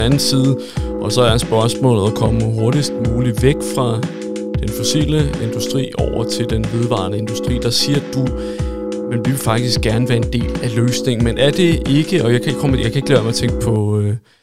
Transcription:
Already playing: vibraphone A3 C#4 E4 F#4
0.00 vibraphone B4
0.12 snare, closed hi-hat
0.44 closed hi-hat
0.76 vibraphone G#3 D#4 E4 F#4 B4, kick, closed hi-hat
1.10 closed hi-hat
1.28 kick
1.42 snare, closed hi-hat
1.61 closed hi-hat
1.75 closed hi-hat
2.05 vibraphone G#3 C#4 E4 F#4 B4, closed hi-hat
2.25 kick, snare
2.40 closed hi-hat
2.58 vibraphone G#3 C#4 E4 F#4 B4
2.72 snare, closed hi-hat
3.03 vibraphone G#3 D#4 E4 F#4 B4, kick, closed hi-hat
3.36 vibraphone G#3 D#4 E4 F#4 B4, kick, closed hi-hat
3.70 closed hi-hat
4.03 snare, closed hi-hat
4.22 closed hi-hat
4.36 closed hi-hat
4.54 kick
4.67 vibraphone A3 C#4 E4 F#4 B4, closed hi-hat
5.01 kick, closed hi-hat
5.18 vibraphone A3 C#4 E4 F#4 B4, kick, snare, closed hi-hat
5.33 snare, closed hi-hat
5.66 closed hi-hat
5.98 vibraphone G#3 D#4 E4 F#4 B4, kick, closed hi-hat
6.32 closed hi-hat
6.50 kick
6.64 snare, closed hi-hat
6.83 closed hi-hat
6.97 closed hi-hat
7.27 vibraphone G#3 C#4 E4 F#4 B4, closed hi-hat
7.47 kick, snare
7.62 closed hi-hat
7.79 vibraphone G#3 C#4 E4 F#4 B4
7.94 snare, closed hi-hat
8.25 vibraphone G#3 D#4 E4 F#4 B4, kick, closed hi-hat
8.58 vibraphone G#3 D#4 E4 F#4 B4, kick, closed hi-hat
8.92 closed hi-hat
9.25 snare, closed hi-hat
9.43 closed hi-hat
9.58 closed hi-hat
9.76 kick
9.89 vibraphone A3 C#4 E4 F#4 B4, closed hi-hat
10.22 kick, closed hi-hat
10.40 vibraphone A3 C#4 E4 F#4 B4, kick, snare
10.55 snare, closed hi-hat
10.88 closed hi-hat
11.19 vibraphone G#3 D#4 E4 F#4 B4, kick, closed hi-hat
11.53 closed hi-hat
11.72 kick
11.85 snare, closed hi-hat
12.04 closed hi-hat
12.18 closed hi-hat
12.48 vibraphone G#3 C#4 E4 F#4 B4, closed hi-hat
12.69 kick, snare
12.83 closed hi-hat
13.01 vibraphone G#3 C#4 E4 F#4 B4
13.16 snare, closed hi-hat
13.47 vibraphone G#3 D#4 E4 F#4 B4, kick, closed hi-hat

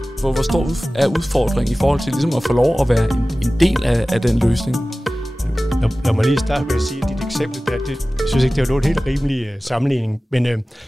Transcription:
0.04 open hi-hat, shaker
0.17 analog synth bass D1, shaker
0.36 synth pluck A4, open hi-hat, shaker
0.49 synth pluck A#3, kick, shaker
0.69 open hi-hat, shaker
0.83 mid tom, shaker
1.01 synth pluck G3, open hi-hat, shaker
1.15 analog synth bass G1, kick, cross-stick, shaker
1.34 open hi-hat, shaker
1.48 synth pluck G3, shaker
1.67 open hi-hat, shaker
1.80 analog synth bass D2, synth pluck F#3, kick, shaker
1.99 synth pluck A3, open hi-hat, shaker
2.13 synth pluck D4, mid tom, shaker
2.32 open hi-hat, shaker
2.45 synth pluck F#4, kick, cross-stick, shaker
2.64 open hi-hat, shaker
2.78 analog synth bass A1, shaker
2.97 synth pluck A4, open hi-hat, shaker
3.10 synth pluck C4, kick, shaker
3.30 mid tom, open hi-hat, shaker
3.43 shaker
3.62 synth pluck F#3, open hi-hat, shaker
3.76 kick, cross-stick, shaker
3.95 open hi-hat, shaker
4.08 synth pluck F#3, shaker
4.27 analog synth bass A1, open hi-hat, shaker
4.41 analog synth bass D2, synth pluck F#3, kick, shaker
4.60 synth pluck A3, open hi-hat, shaker
4.74 synth pluck D4, mid tom, shaker
4.92 open hi-hat, shaker
5.06 synth pluck F#4, kick, cross-stick, shaker
5.25 open hi-hat, shaker
5.39 analog synth bass A1, shaker
5.57 synth pluck A4, open hi-hat, shaker
5.71 synth pluck C4, kick, shaker
5.91 open hi-hat, shaker
6.04 analog synth bass F#2, synth pluck C4, mid tom, shaker
6.23 synth pluck A4, open hi-hat, shaker
6.37 analog synth bass A1, synth pluck A3, kick, cross-stick, shaker
6.56 synth pluck D4, open hi-hat, shaker
6.69 analog synth bass D2, synth pluck F#4, shaker
6.88 open hi-hat, shaker
7.02 analog synth bass G1, synth pluck G3, kick, shaker
7.21 synth pluck A3, open hi-hat, shaker
7.35 synth pluck D4, mid tom, shaker
7.54 open hi-hat, shaker
7.67 synth pluck G4, kick, cross-stick, shaker
7.86 open hi-hat, shaker
7.99 analog synth bass D1, shaker
8.19 synth pluck A4, open hi-hat, shaker
8.32 synth pluck A#3, kick, shaker
8.51 mid tom, open hi-hat, shaker
8.65 shaker
8.83 synth pluck G3, open hi-hat, shaker
8.97 kick, cross-stick, shaker
9.16 open hi-hat, shaker

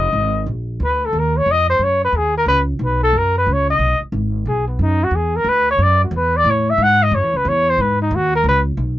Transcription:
Already playing: upright bass F1, trumpet D#5
0.13 upright bass G#1
0.46 upright bass A#1
0.80 upright bass D2
0.84 trumpet B4
1.06 trumpet A4
1.13 upright bass D#2
1.19 trumpet A#4
1.37 trumpet C#5
1.46 upright bass F2
1.51 trumpet D#5
1.70 trumpet C5
1.79 upright bass F#2
1.84 trumpet C#5
2.04 trumpet B4
2.12 upright bass D#2
2.17 trumpet G#4
2.38 trumpet A#4
2.46 upright bass C#2, trumpet B4
2.79 upright bass B1
2.85 trumpet B4
3.03 trumpet A4
3.13 upright bass F#2
3.18 trumpet A#4
3.38 trumpet B4
3.47 upright bass C#2
3.53 trumpet C#5
3.70 trumpet D#5
3.79 upright bass B1
4.01 muted upright bass stroke
4.12 upright bass G#1
4.46 upright bass B1, trumpet G#4
4.68 trumpet B3
4.79 upright bass F#2, trumpet D#4
5.04 trumpet F#4
5.11 upright bass E2
5.16 trumpet G#4
5.36 trumpet A#4
5.44 upright bass D2
5.49 trumpet B4
5.71 trumpet C#5
5.78 upright bass F#2
5.83 trumpet D5
6.04 trumpet F#4
6.11 upright bass E2
6.16 trumpet B4
6.37 trumpet D5
6.44 upright bass A2
6.50 trumpet C#5
6.70 trumpet E5
6.78 upright bass G#2
6.83 trumpet F#5
7.03 trumpet D#5
7.11 upright bass F#2, trumpet C#5
7.23 upright bass E2
7.34 upright bass C#2, trumpet B4
7.45 upright bass E2, trumpet C#5
7.70 trumpet C5
7.78 upright bass G#2, trumpet B4
8.02 trumpet D#4
8.11 upright bass D#2
8.15 trumpet F#4
8.36 trumpet A#4
8.44 upright bass C#2
8.49 trumpet B4
8.77 upright bass B1

